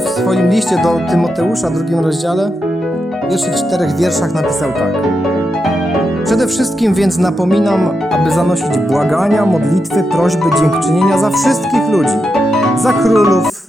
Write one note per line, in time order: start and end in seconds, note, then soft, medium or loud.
0.06 0.16 A4 medium
0.06 0.16 C#5 medium
0.16 0.42 B2 medium
0.16 0.34 D#4 soft
0.16 0.35 F#4 medium
0.16 0.35 B4 medium
0.36 0.65 B4 medium
0.36 0.67 D#5 medium
0.47 0.64 F#3 soft
0.47 0.64 A3 soft
0.47 0.64 B3 soft
0.66 0.77 F#5 medium
0.66 0.77 A5 medium
0.77 1.03 E2 medium
0.77 0.95 G#3 soft
0.77 0.97 E5 medium
0.77 0.98 G#5 loud
0.98 1.08 E5 medium
1.07 1.24 E3 soft
1.07 1.25 G#3 soft
1.07 1.25 B3 soft
1.07 1.27 D#5 medium
1.07 1.28 F#5 medium
1.27 1.38 C#5 soft
1.27 1.38 E5 medium
1.39 1.63 B2 medium
1.39 1.65 D#4 soft
1.39 2.47 D#5 medium
1.39 2.50 F#5 medium
1.69 1.93 C#3 medium
1.69 1.95 E4 soft
1.98 2.23 E3 medium
1.98 2.24 G#4 soft
2.30 2.54 D#3 soft
2.30 2.55 F#4 soft
2.62 2.87 E3 medium
2.62 2.80 E4 medium
2.62 2.81 G#4 medium
2.82 3.10 G#4 soft
2.82 3.12 B4 medium
2.92 3.08 G#3 soft
2.92 3.09 B3 soft
3.12 3.22 D#5 soft
3.12 3.22 F#5 medium
3.21 3.48 C#3 medium
3.21 3.40 F4 soft
3.21 3.41 C#5 medium
3.21 3.42 F5 medium
3.42 3.52 B4 soft
3.42 3.53 D#5 medium
3.52 3.69 G#3 soft
3.52 3.70 B3 soft
3.52 3.70 C#4 soft
3.52 3.72 C#5 medium
3.52 3.72 F5 medium
3.73 4.02 C#5 soft
3.73 4.03 F#5 medium
3.84 4.09 F#2 medium
3.84 4.02 A3 soft
4.03 4.14 B4 medium
4.03 4.13 D#5 medium
4.15 4.31 E3 soft
4.15 4.31 A3 soft
4.15 4.32 C#4 soft
4.15 4.33 A4 soft
4.15 4.34 C#5 medium
4.35 4.45 B4 medium
4.35 4.45 D#5 medium
4.43 4.70 C#2 medium
4.43 4.63 A4 medium
4.43 4.63 C#5 medium
4.63 4.74 C#5 medium
4.63 4.74 E5 medium
4.75 4.99 G1 medium
4.75 4.99 G2 medium
4.75 4.94 B4 medium
4.75 4.95 D#5 medium
4.94 5.02 A4 medium
4.94 5.05 C#5 medium
5.03 5.30 F#2 medium
5.03 5.22 A3 soft
5.03 5.23 F#4 medium
5.03 5.24 A4 medium
5.24 5.53 A4 medium
5.24 5.55 C#5 medium
5.34 5.51 E3 soft
5.34 5.52 A3 soft
5.34 5.52 C#4 soft
5.54 5.65 E5 medium
5.54 5.65 G#5 medium
5.64 5.91 F2 medium
5.64 5.81 D#3 soft
5.64 5.83 A3 medium
5.64 5.82 D#4 soft
5.64 5.84 D#5 medium
5.64 5.86 G5 medium
5.85 5.96 F5 medium
5.94 6.21 E2 medium
5.94 6.12 F#3 soft
5.94 6.13 G#3 soft
5.94 6.13 D4 soft
5.94 6.14 G#4 medium
5.94 6.15 C#5 loud
6.16 6.27 G#4 soft
6.16 6.26 B4 medium
6.26 6.53 A2 medium
6.26 6.45 C#4 soft
6.26 7.35 E4 soft
6.26 7.38 A4 medium
6.58 6.75 E3 soft
6.58 6.74 A3 soft
6.58 6.75 C#4 soft
6.89 7.15 E2 medium
7.20 7.43 G#1 soft
7.20 7.43 G#2 soft
7.50 7.75 A2 medium
7.50 7.69 E4 medium
7.50 7.70 C#5 medium
7.70 7.98 A4 medium
7.70 8.00 E5 medium
7.81 7.97 E3 soft
7.81 7.97 A3 soft
7.81 7.97 C#4 soft
8.01 8.10 A4 medium
8.01 8.10 F#5 medium
8.11 8.36 E2 medium
8.11 8.30 B4 medium
8.11 8.31 G#5 loud
8.30 8.59 C#5 medium
8.30 8.60 A5 medium
8.39 8.56 E3 soft
8.39 8.57 A3 soft
8.39 8.57 C#4 soft
8.60 8.71 A4 medium
8.60 8.71 F#5 medium
8.70 8.96 G#2 medium
8.70 8.89 G#4 medium
8.70 8.90 E5 medium
8.92 9.01 F#5 medium
9.01 9.17 E3 soft
9.01 9.18 B3 soft
9.01 9.18 E4 soft
9.01 9.20 G#4 medium
9.01 9.21 E5 medium
9.21 9.31 D5 medium
9.31 9.57 A2 medium
9.31 9.78 A4 medium
9.31 9.81 E5 medium
9.61 9.78 E3 soft
9.61 9.78 A3 soft
9.61 9.78 C#4 soft
9.90 10.15 D3 medium
9.90 10.16 F#4 medium
9.90 10.10 A4 medium
9.90 10.11 F#5 medium
10.11 10.40 D5 medium
10.11 10.42 A5 medium
10.20 10.45 F#3 medium
10.20 10.47 A4 medium
10.41 10.52 D5 medium
10.41 10.52 B5 medium
10.52 10.76 E3 medium
10.52 10.78 G#4 medium
10.52 10.72 E5 medium
10.52 10.72 C#6 loud
10.73 11.01 F#5 medium
10.73 11.03 D6 medium
10.82 11.07 D3 medium
10.82 11.08 F#4 medium
11.01 11.13 D5 medium
11.01 11.13 B5 medium
11.11 11.38 C#3 medium
11.11 11.32 C#5 medium
11.11 11.33 A5 medium
11.34 11.44 B5 medium
11.43 11.60 E3 soft
11.43 11.61 A3 soft
11.43 11.61 E4 medium
11.43 11.63 C#5 medium
11.43 11.64 A5 medium
11.64 11.74 G#5 medium
11.73 12.00 D3 medium
11.73 12.03 D5 medium
11.73 12.04 A5 loud
12.03 12.21 F#3 soft
12.03 12.21 A3 soft
12.03 12.21 D4 medium
12.03 12.23 A4 medium
12.03 12.24 F#5 medium
12.24 12.34 B4 medium
12.24 12.35 G#5 loud
12.34 12.59 A2 medium
12.34 12.60 C#4 medium
12.34 12.54 C#5 medium
12.34 12.55 A5 loud
12.53 12.64 D#5 medium
12.53 12.64 B5 loud
12.63 12.88 B2 medium
12.63 12.89 D#4 medium
12.63 12.88 F#5 medium
12.63 12.87 C#6 loud
12.89 13.14 E5 medium
12.89 13.15 C#6 loud
12.94 13.19 C#3 medium
12.94 13.20 E4 medium
13.15 13.26 D#6 medium
13.24 13.50 A2 medium
13.24 13.50 C#4 medium
13.24 13.44 F#5 medium
13.24 13.45 C#6 loud
13.45 13.50 D#5 medium
13.45 13.50 B5 medium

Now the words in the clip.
w swoim liście do Tymoteusza, drugim rozdziale, w pierwszych czterech wierszach napisał tak. Przede wszystkim więc napominam, aby zanosić błagania, modlitwy, prośby, dziękczynienia za wszystkich ludzi, za królów,